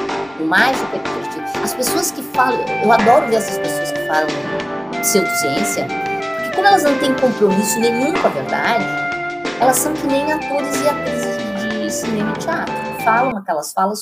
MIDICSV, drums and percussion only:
0, 0, Header, 1, 2, 480
1, 0, Start_track
1, 0, Key_signature, -1, "minor"
1, 0, Tempo, 645161
1, 1745, Time_signature, 4, 2, 24, 8
1, 9907, End_track
2, 0, Start_track
2, 0, Title_t, "Drums"
2, 66, Note_on_c, 9, 36, 87
2, 67, Note_on_c, 9, 38, 92
2, 140, Note_off_c, 9, 36, 0
2, 141, Note_off_c, 9, 38, 0
2, 432, Note_on_c, 9, 36, 90
2, 433, Note_on_c, 9, 38, 93
2, 507, Note_off_c, 9, 36, 0
2, 508, Note_off_c, 9, 38, 0
2, 545, Note_on_c, 9, 36, 91
2, 545, Note_on_c, 9, 38, 95
2, 619, Note_off_c, 9, 36, 0
2, 620, Note_off_c, 9, 38, 0
2, 784, Note_on_c, 9, 36, 87
2, 784, Note_on_c, 9, 38, 93
2, 858, Note_off_c, 9, 38, 0
2, 859, Note_off_c, 9, 36, 0
2, 1150, Note_on_c, 9, 38, 89
2, 1151, Note_on_c, 9, 36, 97
2, 1224, Note_off_c, 9, 38, 0
2, 1225, Note_off_c, 9, 36, 0
2, 1390, Note_on_c, 9, 36, 94
2, 1391, Note_on_c, 9, 38, 92
2, 1465, Note_off_c, 9, 36, 0
2, 1465, Note_off_c, 9, 38, 0
2, 1744, Note_on_c, 9, 36, 101
2, 1744, Note_on_c, 9, 42, 72
2, 1818, Note_off_c, 9, 36, 0
2, 1818, Note_off_c, 9, 42, 0
2, 1869, Note_on_c, 9, 42, 38
2, 1944, Note_off_c, 9, 42, 0
2, 1983, Note_on_c, 9, 42, 56
2, 2057, Note_off_c, 9, 42, 0
2, 2107, Note_on_c, 9, 42, 36
2, 2182, Note_off_c, 9, 42, 0
2, 2222, Note_on_c, 9, 42, 81
2, 2224, Note_on_c, 9, 38, 96
2, 2297, Note_off_c, 9, 42, 0
2, 2298, Note_off_c, 9, 38, 0
2, 2465, Note_on_c, 9, 42, 58
2, 2539, Note_off_c, 9, 42, 0
2, 2590, Note_on_c, 9, 36, 72
2, 2590, Note_on_c, 9, 42, 40
2, 2664, Note_off_c, 9, 42, 0
2, 2665, Note_off_c, 9, 36, 0
2, 2707, Note_on_c, 9, 42, 80
2, 2782, Note_off_c, 9, 42, 0
2, 2830, Note_on_c, 9, 42, 35
2, 2905, Note_off_c, 9, 42, 0
2, 2944, Note_on_c, 9, 36, 73
2, 2944, Note_on_c, 9, 42, 58
2, 3018, Note_off_c, 9, 36, 0
2, 3019, Note_off_c, 9, 42, 0
2, 3073, Note_on_c, 9, 42, 38
2, 3075, Note_on_c, 9, 38, 34
2, 3148, Note_off_c, 9, 42, 0
2, 3149, Note_off_c, 9, 38, 0
2, 3186, Note_on_c, 9, 42, 76
2, 3187, Note_on_c, 9, 38, 98
2, 3260, Note_off_c, 9, 42, 0
2, 3262, Note_off_c, 9, 38, 0
2, 3422, Note_on_c, 9, 36, 89
2, 3424, Note_on_c, 9, 42, 54
2, 3496, Note_off_c, 9, 36, 0
2, 3498, Note_off_c, 9, 42, 0
2, 3665, Note_on_c, 9, 42, 74
2, 3739, Note_off_c, 9, 42, 0
2, 3907, Note_on_c, 9, 42, 50
2, 3981, Note_off_c, 9, 42, 0
2, 4033, Note_on_c, 9, 42, 32
2, 4108, Note_off_c, 9, 42, 0
2, 4143, Note_on_c, 9, 42, 75
2, 4145, Note_on_c, 9, 38, 104
2, 4218, Note_off_c, 9, 42, 0
2, 4219, Note_off_c, 9, 38, 0
2, 4382, Note_on_c, 9, 42, 54
2, 4456, Note_off_c, 9, 42, 0
2, 4509, Note_on_c, 9, 36, 74
2, 4583, Note_off_c, 9, 36, 0
2, 4626, Note_on_c, 9, 42, 69
2, 4700, Note_off_c, 9, 42, 0
2, 4753, Note_on_c, 9, 42, 32
2, 4827, Note_off_c, 9, 42, 0
2, 4862, Note_on_c, 9, 36, 74
2, 4864, Note_on_c, 9, 42, 54
2, 4866, Note_on_c, 9, 38, 30
2, 4936, Note_off_c, 9, 36, 0
2, 4939, Note_off_c, 9, 42, 0
2, 4940, Note_off_c, 9, 38, 0
2, 4994, Note_on_c, 9, 42, 35
2, 5068, Note_off_c, 9, 42, 0
2, 5107, Note_on_c, 9, 42, 71
2, 5108, Note_on_c, 9, 38, 102
2, 5181, Note_off_c, 9, 42, 0
2, 5183, Note_off_c, 9, 38, 0
2, 5343, Note_on_c, 9, 36, 88
2, 5346, Note_on_c, 9, 46, 68
2, 5418, Note_off_c, 9, 36, 0
2, 5420, Note_off_c, 9, 46, 0
2, 5473, Note_on_c, 9, 42, 37
2, 5548, Note_off_c, 9, 42, 0
2, 5587, Note_on_c, 9, 42, 78
2, 5662, Note_off_c, 9, 42, 0
2, 5715, Note_on_c, 9, 42, 35
2, 5790, Note_off_c, 9, 42, 0
2, 5825, Note_on_c, 9, 42, 54
2, 5899, Note_off_c, 9, 42, 0
2, 5958, Note_on_c, 9, 42, 35
2, 6032, Note_off_c, 9, 42, 0
2, 6066, Note_on_c, 9, 42, 77
2, 6068, Note_on_c, 9, 38, 105
2, 6141, Note_off_c, 9, 42, 0
2, 6142, Note_off_c, 9, 38, 0
2, 6312, Note_on_c, 9, 42, 58
2, 6386, Note_off_c, 9, 42, 0
2, 6432, Note_on_c, 9, 36, 74
2, 6434, Note_on_c, 9, 42, 38
2, 6507, Note_off_c, 9, 36, 0
2, 6509, Note_off_c, 9, 42, 0
2, 6547, Note_on_c, 9, 42, 85
2, 6622, Note_off_c, 9, 42, 0
2, 6675, Note_on_c, 9, 42, 37
2, 6749, Note_off_c, 9, 42, 0
2, 6785, Note_on_c, 9, 36, 78
2, 6788, Note_on_c, 9, 42, 60
2, 6860, Note_off_c, 9, 36, 0
2, 6862, Note_off_c, 9, 42, 0
2, 6916, Note_on_c, 9, 42, 37
2, 6990, Note_off_c, 9, 42, 0
2, 7029, Note_on_c, 9, 42, 78
2, 7030, Note_on_c, 9, 38, 95
2, 7103, Note_off_c, 9, 42, 0
2, 7105, Note_off_c, 9, 38, 0
2, 7267, Note_on_c, 9, 36, 89
2, 7268, Note_on_c, 9, 42, 54
2, 7341, Note_off_c, 9, 36, 0
2, 7342, Note_off_c, 9, 42, 0
2, 7399, Note_on_c, 9, 38, 34
2, 7473, Note_off_c, 9, 38, 0
2, 7508, Note_on_c, 9, 42, 76
2, 7582, Note_off_c, 9, 42, 0
2, 7748, Note_on_c, 9, 42, 53
2, 7823, Note_off_c, 9, 42, 0
2, 7875, Note_on_c, 9, 42, 33
2, 7949, Note_off_c, 9, 42, 0
2, 7987, Note_on_c, 9, 42, 74
2, 7989, Note_on_c, 9, 38, 107
2, 8062, Note_off_c, 9, 42, 0
2, 8063, Note_off_c, 9, 38, 0
2, 8231, Note_on_c, 9, 42, 58
2, 8305, Note_off_c, 9, 42, 0
2, 8356, Note_on_c, 9, 36, 71
2, 8430, Note_off_c, 9, 36, 0
2, 8471, Note_on_c, 9, 42, 74
2, 8545, Note_off_c, 9, 42, 0
2, 8603, Note_on_c, 9, 42, 32
2, 8677, Note_off_c, 9, 42, 0
2, 8709, Note_on_c, 9, 36, 80
2, 8712, Note_on_c, 9, 42, 52
2, 8714, Note_on_c, 9, 38, 32
2, 8783, Note_off_c, 9, 36, 0
2, 8786, Note_off_c, 9, 42, 0
2, 8788, Note_off_c, 9, 38, 0
2, 8841, Note_on_c, 9, 42, 34
2, 8915, Note_off_c, 9, 42, 0
2, 8954, Note_on_c, 9, 38, 53
2, 9028, Note_off_c, 9, 38, 0
2, 9077, Note_on_c, 9, 48, 57
2, 9151, Note_off_c, 9, 48, 0
2, 9189, Note_on_c, 9, 45, 77
2, 9263, Note_off_c, 9, 45, 0
2, 9318, Note_on_c, 9, 43, 81
2, 9392, Note_off_c, 9, 43, 0
2, 9428, Note_on_c, 9, 36, 103
2, 9430, Note_on_c, 9, 42, 69
2, 9503, Note_off_c, 9, 36, 0
2, 9504, Note_off_c, 9, 42, 0
2, 9558, Note_on_c, 9, 42, 35
2, 9632, Note_off_c, 9, 42, 0
2, 9668, Note_on_c, 9, 42, 51
2, 9742, Note_off_c, 9, 42, 0
2, 9797, Note_on_c, 9, 42, 35
2, 9871, Note_off_c, 9, 42, 0
2, 9907, End_track
0, 0, End_of_file